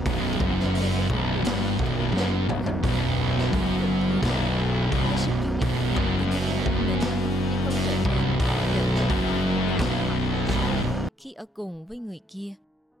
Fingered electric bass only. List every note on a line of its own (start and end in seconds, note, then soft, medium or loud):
0.06 0.38 B0 medium
0.40 1.06 F#1 loud
1.10 1.42 B0 medium
1.45 1.77 G1 medium
1.79 2.12 B0 loud
2.15 2.47 F#1 medium
2.50 2.82 B0 medium
2.83 3.49 B0 medium
3.53 4.19 F#1 medium
4.22 4.88 B0 medium
4.92 5.24 C1 medium
5.27 5.60 B0 medium
5.62 5.94 B0 medium
5.96 6.62 F#1 loud
6.66 8.01 F#1 medium
8.05 8.38 C1 loud
8.40 9.06 B0 medium
9.10 9.76 F#1 medium
9.79 10.45 B0 loud
10.49 10.81 C1 medium
10.83 11.09 B0 medium